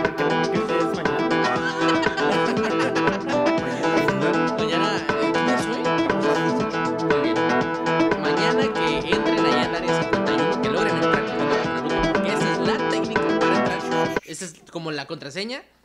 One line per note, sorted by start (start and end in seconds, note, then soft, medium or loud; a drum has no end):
0.00 14.20 E3 medium
0.00 14.20 B3 medium
0.00 14.20 E4 medium
0.00 3.56 G4 medium
0.05 kick loud
0.05 cross-stick loud
0.05 closed hi-hat medium
0.05 shaker medium
0.18 0.29 D3 loud
0.18 closed hi-hat soft
0.18 shaker soft
0.30 0.62 E1 loud
0.30 0.43 E3 loud
0.30 open hi-hat medium
0.44 shaker medium
0.55 0.62 A3 loud
0.55 kick loud
0.55 closed hi-hat medium
0.55 shaker medium
0.68 1.00 E1 loud
0.68 0.79 E3 loud
0.68 closed hi-hat soft
0.68 shaker soft
0.80 open hi-hat medium
0.94 kick medium
0.94 shaker medium
1.05 1.38 E1 medium
1.05 1.18 D3 loud
1.05 kick loud
1.05 cross-stick loud
1.05 closed hi-hat medium
1.05 shaker medium
1.19 1.25 E4 loud
1.19 closed hi-hat soft
1.19 shaker soft
1.31 1.43 E3 loud
1.31 open hi-hat medium
1.44 1.55 B2 loud
1.44 shaker medium
1.56 1.89 E1 loud
1.56 1.69 E3 medium
1.56 kick loud
1.56 closed hi-hat medium
1.56 shaker medium
1.69 closed hi-hat soft
1.69 shaker soft
1.81 1.94 E3 loud
1.81 open hi-hat medium
1.94 2.03 E1 loud
1.94 2.01 E4 loud
1.94 kick medium
1.94 mid tom medium
1.94 shaker medium
2.06 kick loud
2.06 cross-stick loud
2.06 closed hi-hat medium
2.06 shaker medium
2.20 2.30 D3 loud
2.20 open hi-hat soft
2.20 shaker soft
2.31 2.64 E1 loud
2.31 2.44 E3 loud
2.31 open hi-hat medium
2.45 shaker medium
2.57 2.64 A3 loud
2.57 kick loud
2.57 closed hi-hat medium
2.57 shaker medium
2.70 3.02 E1 loud
2.70 2.81 E3 loud
2.70 closed hi-hat soft
2.70 shaker soft
2.82 mid tom loud
2.82 open hi-hat medium
2.95 3.07 E3 medium
2.95 closed hi-hat soft
2.95 shaker medium
3.07 3.40 B1 medium
3.07 3.14 G3 medium
3.07 kick loud
3.07 cross-stick loud
3.07 closed hi-hat medium
3.07 shaker medium
3.20 closed hi-hat soft
3.20 shaker soft
3.32 3.44 D4 loud
3.32 mid tom medium
3.32 open hi-hat medium
3.46 3.57 E4 medium
3.46 shaker medium
3.58 3.90 E1 loud
3.58 3.70 E3 medium
3.58 11.63 A4 medium
3.58 kick loud
3.58 closed hi-hat medium
3.58 shaker medium
3.71 closed hi-hat soft
3.71 shaker soft
3.83 3.96 E3 loud
3.83 open hi-hat medium
3.96 4.05 E1 loud
3.96 4.03 E4 loud
3.96 mid tom medium
3.96 shaker medium
4.08 4.20 G3 loud
4.08 kick loud
4.08 cross-stick loud
4.08 closed hi-hat medium
4.08 shaker medium
4.21 4.32 D3 loud
4.21 closed hi-hat soft
4.21 shaker soft
4.33 4.66 E1 loud
4.33 4.46 E3 loud
4.33 open hi-hat medium
4.47 shaker medium
4.59 4.66 A3 loud
4.59 kick loud
4.59 closed hi-hat medium
4.59 shaker medium
4.72 5.04 E1 loud
4.72 4.83 E3 loud
4.72 closed hi-hat soft
4.72 shaker soft
4.84 open hi-hat medium
4.97 kick medium
4.97 shaker medium
5.09 5.42 E1 medium
5.09 5.21 D3 medium
5.09 kick loud
5.09 cross-stick loud
5.09 closed hi-hat medium
5.09 shaker medium
5.22 5.29 E4 loud
5.22 closed hi-hat soft
5.22 shaker soft
5.34 5.47 E3 loud
5.34 open hi-hat medium
5.48 5.58 B2 loud
5.48 shaker medium
5.59 5.92 E1 loud
5.59 5.72 E3 medium
5.59 kick loud
5.59 closed hi-hat medium
5.59 shaker medium
5.73 closed hi-hat soft
5.73 shaker soft
5.84 5.97 E3 loud
5.84 open hi-hat medium
5.98 6.06 E1 loud
5.98 6.04 E4 loud
5.98 kick medium
5.98 mid tom medium
5.98 shaker medium
6.10 6.22 G3 loud
6.10 kick loud
6.10 cross-stick loud
6.10 closed hi-hat medium
6.10 shaker medium
6.23 6.34 D3 loud
6.23 open hi-hat medium
6.23 shaker soft
6.35 6.68 E1 loud
6.35 6.48 E3 loud
6.35 open hi-hat medium
6.49 shaker medium
6.60 6.67 A3 loud
6.60 kick loud
6.60 closed hi-hat medium
6.60 shaker medium
6.73 7.05 E1 loud
6.73 6.84 E3 loud
6.73 closed hi-hat soft
6.73 shaker soft
6.85 mid tom medium
6.85 open hi-hat medium
6.99 shaker medium
7.10 7.43 E1 loud
7.10 7.23 D3 loud
7.10 kick loud
7.10 cross-stick loud
7.10 closed hi-hat medium
7.10 shaker medium
7.24 7.30 E4 loud
7.24 closed hi-hat soft
7.24 shaker soft
7.36 7.48 E3 loud
7.36 mid tom loud
7.36 open hi-hat medium
7.49 7.60 B2 loud
7.49 shaker medium
7.61 7.94 E1 loud
7.61 7.74 E3 medium
7.61 kick loud
7.61 closed hi-hat medium
7.61 shaker medium
7.74 closed hi-hat soft
7.74 shaker soft
7.86 7.99 E3 loud
7.86 open hi-hat medium
7.99 8.08 E1 loud
7.99 8.06 E4 loud
7.99 mid tom medium
7.99 shaker medium
8.11 8.23 G3 loud
8.11 kick loud
8.11 cross-stick loud
8.11 closed hi-hat medium
8.11 shaker medium
8.25 8.35 D3 loud
8.25 closed hi-hat soft
8.25 shaker soft
8.37 8.69 E1 loud
8.37 8.49 E3 loud
8.37 open hi-hat medium
8.51 shaker medium
8.62 8.69 A3 loud
8.62 kick loud
8.62 closed hi-hat medium
8.62 shaker medium
8.75 9.07 E1 loud
8.75 8.86 E3 loud
8.75 closed hi-hat soft
8.75 shaker soft
8.87 open hi-hat medium
9.00 kick medium
9.00 shaker medium
9.12 9.45 E1 loud
9.12 9.24 D3 medium
9.12 kick loud
9.12 cross-stick loud
9.12 closed hi-hat medium
9.12 shaker medium
9.26 9.32 E4 loud
9.26 closed hi-hat soft
9.26 shaker soft
9.37 9.50 E3 loud
9.37 open hi-hat medium
9.51 9.62 B2 loud
9.51 shaker medium
9.63 9.95 E1 loud
9.63 9.75 E3 medium
9.63 kick loud
9.63 closed hi-hat medium
9.63 shaker medium
9.76 closed hi-hat soft
9.76 shaker soft
9.88 10.01 E3 loud
9.88 open hi-hat medium
10.01 10.10 E1 loud
10.01 10.08 E4 loud
10.01 kick medium
10.01 mid tom medium
10.01 shaker medium
10.13 10.25 G3 loud
10.13 kick loud
10.13 cross-stick loud
10.13 closed hi-hat medium
10.13 shaker medium
10.26 10.37 D3 loud
10.26 open hi-hat medium
10.26 shaker soft
10.38 10.71 E1 loud
10.38 10.51 E3 loud
10.38 open hi-hat loud
10.52 shaker medium
10.63 10.71 A3 loud
10.63 kick loud
10.63 closed hi-hat medium
10.63 reverse cymbal medium
10.63 shaker medium
10.77 11.09 E1 loud
10.77 10.88 E3 loud
10.77 closed hi-hat soft
10.77 shaker soft
10.89 11.01 E3 medium
10.89 mid tom medium
10.89 open hi-hat medium
11.02 11.13 E3 loud
11.02 closed hi-hat soft
11.02 shaker medium
11.14 11.47 B1 medium
11.14 11.26 A3 loud
11.14 kick loud
11.14 cross-stick loud
11.14 closed hi-hat medium
11.14 shaker medium
11.27 11.38 B3 medium
11.27 closed hi-hat soft
11.27 shaker soft
11.39 11.52 D3 loud
11.39 mid tom medium
11.39 open hi-hat medium
11.52 11.59 B2 medium
11.52 cross-stick medium
11.52 closed hi-hat soft
11.52 shaker medium
11.64 11.97 E1 loud
11.64 11.77 E3 medium
11.64 14.20 G4 medium
11.64 kick loud
11.64 closed hi-hat medium
11.64 shaker medium
11.77 closed hi-hat soft
11.77 shaker soft
11.89 12.02 E3 loud
11.89 open hi-hat medium
12.03 12.11 E1 loud
12.03 12.10 E4 loud
12.03 mid tom medium
12.03 low conga loud
12.03 shaker medium
12.15 12.27 G3 loud
12.15 kick loud
12.15 cross-stick loud
12.15 closed hi-hat medium
12.15 high conga loud
12.15 shaker medium
12.28 12.39 D3 loud
12.28 closed hi-hat soft
12.28 shaker soft
12.40 12.73 E1 loud
12.40 12.53 E3 loud
12.40 open hi-hat loud
12.40 high conga medium
12.40 low conga loud
12.54 shaker medium
12.65 12.73 A3 loud
12.65 kick loud
12.65 closed hi-hat medium
12.65 shaker medium
12.78 13.10 E1 loud
12.78 12.89 E3 loud
12.78 closed hi-hat soft
12.78 shaker soft
12.90 open hi-hat medium
13.04 kick medium
13.04 shaker medium
13.16 13.48 E1 medium
13.16 13.28 D3 loud
13.16 kick loud
13.16 cross-stick loud
13.16 closed hi-hat medium
13.16 shaker medium
13.29 13.35 E4 loud
13.29 closed hi-hat soft
13.29 high conga medium
13.29 shaker soft
13.41 13.54 E3 loud
13.41 open hi-hat loud
13.54 13.65 B2 loud
13.54 high conga loud
13.54 shaker medium
13.66 13.99 E1 loud
13.66 13.79 E3 medium
13.66 kick loud
13.66 closed hi-hat medium
13.66 shaker medium
13.79 closed hi-hat soft
13.79 shaker soft
13.91 14.04 E3 loud
13.91 open hi-hat medium
14.04 14.13 E1 loud
14.04 14.11 E4 loud
14.04 kick medium
14.04 mid tom medium
14.04 low conga loud
14.04 shaker medium
14.16 14.20 G3 loud
14.16 kick loud
14.16 cross-stick loud
14.16 closed hi-hat medium
14.16 high conga loud